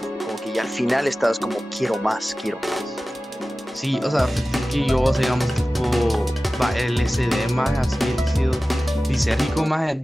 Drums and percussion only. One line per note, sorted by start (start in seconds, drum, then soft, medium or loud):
0.03 closed hi-hat medium
0.20 snare soft
0.20 closed hi-hat medium
0.29 snare soft
0.38 closed hi-hat medium
0.46 closed hi-hat soft
0.55 open hi-hat medium
0.64 snare soft
0.72 closed hi-hat medium
0.90 snare medium
0.90 closed hi-hat medium
0.98 snare medium
1.07 closed hi-hat medium
1.24 closed hi-hat medium
1.42 closed hi-hat medium
1.51 snare soft
1.59 closed hi-hat medium
1.76 closed hi-hat medium
1.85 snare soft
1.94 closed hi-hat medium
2.11 closed hi-hat medium
2.28 closed hi-hat medium
2.37 snare soft
2.46 closed hi-hat medium
2.63 snare medium
2.63 closed hi-hat medium
2.68 snare medium
2.68 closed hi-hat medium
2.72 snare medium
2.72 closed hi-hat medium
2.76 snare medium
2.76 closed hi-hat medium
2.80 closed hi-hat medium
2.98 snare soft
2.98 closed hi-hat medium
3.07 snare soft
3.15 closed hi-hat medium
3.24 closed hi-hat soft
3.32 closed hi-hat medium
3.41 snare soft
3.50 closed hi-hat medium
3.59 closed hi-hat medium
3.67 snare soft
3.76 closed hi-hat medium
3.84 closed hi-hat medium
4.02 closed hi-hat medium
4.19 kick loud
4.19 closed hi-hat medium
4.19 crash loud
4.28 snare soft
4.36 kick medium
4.36 cross-stick soft
4.36 closed hi-hat medium
4.36 tambourine medium
4.45 closed hi-hat soft
4.54 snare loud
4.54 closed hi-hat medium
4.54 closed hi-hat loud
4.63 snare soft
4.63 tambourine soft
4.71 closed hi-hat medium
4.71 tambourine medium
4.89 closed hi-hat medium
4.97 tambourine soft
5.06 kick loud
5.06 closed hi-hat medium
5.06 tambourine medium
5.15 cross-stick soft
5.15 snare soft
5.23 snare loud
5.23 closed hi-hat medium
5.23 closed hi-hat loud
5.32 tambourine soft
5.41 snare loud
5.41 closed hi-hat medium
5.41 tambourine medium
5.49 cross-stick medium
5.49 snare soft
5.49 closed hi-hat soft
5.58 kick loud
5.58 closed hi-hat medium
5.58 closed hi-hat loud
5.75 kick medium
5.75 cross-stick soft
5.75 snare soft
5.75 closed hi-hat medium
5.75 tambourine medium
5.84 snare soft
5.84 closed hi-hat soft
5.93 snare loud
5.93 closed hi-hat medium
6.01 closed hi-hat soft
6.01 tambourine soft
6.10 closed hi-hat medium
6.10 open hi-hat medium
6.10 tambourine medium
6.27 closed hi-hat medium
6.36 cross-stick soft
6.36 tambourine soft
6.45 kick loud
6.45 snare loud
6.45 closed hi-hat medium
6.45 tambourine medium
6.53 cross-stick medium
6.53 snare medium
6.62 snare loud
6.62 closed hi-hat medium
6.71 kick medium
6.71 tambourine soft
6.79 closed hi-hat medium
6.79 tambourine medium
6.88 closed hi-hat soft
6.97 kick loud
6.97 closed hi-hat medium
7.06 snare soft
7.14 kick medium
7.14 cross-stick soft
7.14 closed hi-hat medium
7.14 tambourine medium
7.23 closed hi-hat soft
7.31 snare loud
7.31 closed hi-hat medium
7.40 snare medium
7.40 tambourine soft
7.49 closed hi-hat medium
7.49 tambourine medium
7.66 closed hi-hat medium
7.75 tambourine soft
7.83 kick loud
7.83 closed hi-hat medium
7.83 tambourine medium
7.92 cross-stick soft
7.92 snare soft
8.01 snare loud
8.01 closed hi-hat medium
8.10 tambourine soft
8.18 closed hi-hat medium
8.18 tambourine medium
8.27 cross-stick medium
8.27 closed hi-hat soft
8.35 kick loud
8.35 closed hi-hat medium
8.53 kick medium
8.53 cross-stick soft
8.53 snare soft
8.53 closed hi-hat medium
8.53 tambourine medium
8.62 snare soft
8.62 closed hi-hat soft
8.70 snare loud
8.70 closed hi-hat medium
8.79 closed hi-hat soft
8.79 tambourine soft
8.88 closed hi-hat medium
8.88 open hi-hat medium
8.88 tambourine medium
9.05 closed hi-hat medium
9.14 cross-stick soft
9.14 tambourine soft
9.22 kick loud
9.22 closed hi-hat medium
9.22 tambourine medium
9.31 cross-stick soft
9.31 snare medium
9.39 snare loud
9.39 closed hi-hat medium
9.48 kick medium
9.48 tambourine soft
9.57 closed hi-hat medium
9.57 tambourine medium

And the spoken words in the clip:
como que ya al final estabas como quiero más, quiero más. Sí, o sea, fíjate que yo, digamos, tipo, va, el SD más, así, el líquido lisérgico más,